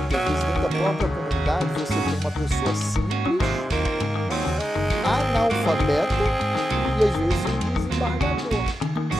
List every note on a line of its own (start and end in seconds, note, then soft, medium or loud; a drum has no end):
0.00 0.19 D#3 medium
0.11 0.68 F#3 loud
0.11 0.29 A#3 medium
0.11 0.29 C#4 medium
0.11 0.29 F#4 medium
0.11 kick medium
0.11 snare soft
0.11 ride bell medium
0.11 claves medium
0.15 0.69 C#4 medium
0.25 0.61 D#2 medium
0.25 0.48 D#3 medium
0.25 0.49 F#3 medium
0.25 0.48 G#3 medium
0.25 0.49 C#4 medium
0.25 snare soft
0.25 ride bell medium
0.41 ride bell medium
0.56 0.78 D#3 medium
0.56 kick medium
0.56 claves medium
0.70 0.94 D#3 medium
0.70 1.00 D#3 medium
0.70 0.89 A#3 medium
0.70 1.00 A#3 medium
0.70 0.89 C#4 medium
0.70 0.89 F#4 medium
0.70 ride bell medium
0.86 0.97 F#3 medium
1.00 1.12 C#2 medium
1.00 1.28 D#3 medium
1.00 1.23 D#3 loud
1.00 2.17 F#3 medium
1.00 1.29 G#3 medium
1.00 1.29 C#4 medium
1.00 kick medium
1.00 ride bell soft
1.00 claves medium
1.04 2.18 C#3 medium
1.31 1.54 D#2 medium
1.31 1.49 C#4 medium
1.31 1.49 F#4 medium
1.31 kick medium
1.31 ride bell medium
1.46 kick medium
1.46 claves medium
1.60 1.73 C#3 medium
1.60 1.72 D#3 loud
1.60 ride bell medium
1.75 1.98 D#3 medium
1.75 muted fingered electric bass stroke soft
1.75 snare soft
1.89 2.02 G#2 loud
1.89 2.14 D#3 medium
1.89 2.14 G#3 medium
1.89 2.09 A#3 medium
1.89 2.09 C#4 medium
1.89 2.14 C#4 loud
1.89 2.09 F#4 medium
1.89 2.05 A#5 medium
1.89 open hi-hat medium
1.89 claves medium
2.05 2.29 F#2 medium
2.05 2.29 C#3 medium
2.05 2.19 G#5 medium
2.05 snare soft
2.19 2.48 F#5 medium
2.19 ride bell medium
2.35 2.59 C#2 medium
2.35 2.58 D#3 medium
2.51 2.69 A#3 medium
2.51 2.69 C#4 medium
2.51 2.69 F#4 medium
2.51 2.79 C#5 medium
2.51 kick medium
2.51 ride bell medium
2.51 claves medium
2.65 3.24 G#2 medium
2.65 2.89 D#3 loud
2.65 2.89 D#3 medium
2.65 2.89 G#3 medium
2.65 2.90 C#4 loud
2.65 snare soft
2.65 ride bell medium
2.81 3.37 C#5 medium
2.81 ride bell medium
2.96 3.18 D#3 medium
2.96 kick medium
2.96 claves medium
3.10 3.28 A#3 medium
3.10 3.29 C#4 medium
3.10 3.29 F#4 medium
3.10 ride bell medium
3.26 3.37 F#3 medium
3.39 3.52 G#1 loud
3.39 3.69 C3 medium
3.39 3.68 D#3 medium
3.39 3.63 D#3 medium
3.39 3.58 F#3 medium
3.39 3.68 G#3 medium
3.39 3.69 G#3 medium
3.39 3.59 A#3 medium
3.39 3.68 C4 medium
3.39 3.59 C4 medium
3.39 3.59 F4 medium
3.39 kick medium
3.39 ride bell soft
3.39 claves medium
3.70 3.83 D#2 medium
3.70 4.31 D#3 medium
3.70 3.86 F#3 medium
3.70 3.86 A#3 medium
3.70 4.33 A#3 medium
3.70 3.85 C4 medium
3.70 3.84 F4 medium
3.70 kick medium
3.70 snare soft
3.70 ride bell medium
3.85 4.04 A#3 soft
3.85 4.04 C4 soft
3.85 4.04 F4 medium
3.85 kick medium
3.85 ride bell medium
3.85 claves medium
4.00 4.30 G#2 medium
4.00 4.13 C#3 medium
4.00 ride bell medium
4.16 4.38 D#3 medium
4.29 4.42 D#2 medium
4.29 4.53 D#3 medium
4.29 4.60 F#3 medium
4.29 4.49 F#3 medium
4.29 4.53 G#3 medium
4.29 4.49 A#3 medium
4.29 4.62 C4 medium
4.29 4.49 C4 medium
4.29 4.54 D#4 medium
4.29 4.49 F4 medium
4.29 open hi-hat medium
4.29 claves medium
4.45 4.58 D#2 medium
4.45 4.68 C#3 medium
4.58 5.05 G#3 loud
4.58 5.06 D#4 medium
4.58 ride bell medium
4.75 4.87 F#1 loud
4.75 4.98 D#3 medium
4.90 5.09 F#3 medium
4.90 5.09 A#3 medium
4.90 5.09 F4 medium
4.90 kick medium
4.90 snare soft
4.90 ride bell medium
4.90 claves medium
5.04 5.41 G#1 medium
5.04 5.29 D#3 medium
5.04 5.28 F#3 medium
5.04 5.29 G#3 medium
5.04 5.29 A#3 medium
5.04 5.49 C4 loud
5.04 5.49 G#4 loud
5.04 ride bell soft
5.20 ride bell medium
5.36 5.59 D#3 medium
5.36 kick medium
5.36 claves medium
5.49 5.74 G#2 loud
5.49 5.66 F#3 medium
5.49 5.66 A#3 loud
5.49 5.66 A#3 medium
5.49 5.66 C4 medium
5.49 5.65 F4 medium
5.49 5.64 F#4 medium
5.49 ride bell medium
5.63 5.77 F#3 medium
5.63 7.90 C4 loud
5.63 5.84 F4 medium
5.63 7.89 G#4 loud
5.67 5.85 A#3 soft
5.67 5.84 C4 soft
5.79 5.92 F#1 medium
5.79 6.08 D#3 medium
5.79 6.02 D#3 loud
5.79 6.08 G#3 medium
5.79 6.08 D#4 medium
5.79 kick medium
5.79 ride bell soft
5.79 claves medium
6.10 6.34 G#1 medium
6.10 6.29 F#3 medium
6.10 6.29 A#3 medium
6.10 6.29 C4 medium
6.10 6.30 F4 medium
6.10 kick medium
6.10 snare soft
6.10 ride bell medium
6.26 kick medium
6.26 claves medium
6.40 6.53 G#2 loud
6.40 muted clean electric guitar stroke medium
6.40 ride bell medium
6.55 6.78 D#3 medium
6.55 muted fingered electric bass stroke soft
6.55 snare soft
6.68 6.83 C2 medium
6.68 6.93 D#3 medium
6.68 6.89 F#3 medium
6.68 6.93 G#3 medium
6.68 6.94 A#3 medium
6.68 6.89 A#3 medium
6.68 6.89 C4 medium
6.68 6.89 F4 medium
6.68 ride bell medium
6.68 claves medium
6.85 7.10 C2 medium
6.85 7.08 C3 medium
7.01 ride bell medium
7.15 7.39 F#1 medium
7.15 7.38 D#3 medium
7.30 7.48 F#3 medium
7.30 7.49 A#3 medium
7.30 7.49 C4 medium
7.30 7.49 F4 medium
7.30 kick medium
7.30 snare soft
7.30 ride bell medium
7.30 claves medium
7.45 7.58 C2 medium
7.45 7.68 D#3 medium
7.45 7.68 F#3 medium
7.45 7.69 G#3 medium
7.45 7.69 C4 loud
7.45 snare soft
7.45 ride bell medium
7.61 7.88 F2 medium
7.61 ride bell medium
7.76 7.98 D#3 medium
7.76 kick medium
7.76 claves medium
7.90 8.18 D#2 medium
7.90 8.05 F#3 medium
7.90 8.05 A#3 medium
7.90 8.05 C4 medium
7.90 8.04 F4 medium
7.90 snare soft
7.90 ride bell medium
8.05 8.18 F#3 medium
8.05 8.19 A#3 soft
8.05 8.20 C4 soft
8.05 8.20 F4 medium
8.20 8.33 D#2 loud
8.20 8.43 C#3 medium
8.20 8.49 D#3 medium
8.20 8.49 G#3 medium
8.20 8.38 A#3 medium
8.20 8.39 C#4 medium
8.20 8.50 C#4 medium
8.20 8.39 F#4 loud
8.20 kick medium
8.20 ride bell medium
8.20 high conga soft
8.20 claves medium
8.37 snare soft
8.51 8.63 A#1 medium
8.51 8.69 A#3 medium
8.51 8.69 C#4 medium
8.51 8.69 F#4 medium
8.51 kick medium
8.51 snare soft
8.51 ride bell medium
8.51 high conga medium
8.66 muted fingered electric bass stroke soft
8.66 kick medium
8.66 snare soft
8.66 ride bell medium
8.66 claves medium
8.81 8.92 C#3 medium
8.81 9.13 D#3 medium
8.81 ride bell medium
8.81 high conga soft
8.96 9.19 D#3 medium
8.96 high conga medium
9.10 9.19 A#1 loud
9.10 9.19 D#3 medium
9.10 9.19 G#3 medium
9.10 9.19 A#3 medium
9.10 9.19 C#4 medium
9.10 9.19 F#4 medium
9.10 open hi-hat medium
9.10 low conga medium
9.10 claves medium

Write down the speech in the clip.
porque às vezes dentro da própria comunidade você tem uma pessoa simples, analfabeta e às vezes um desembargador.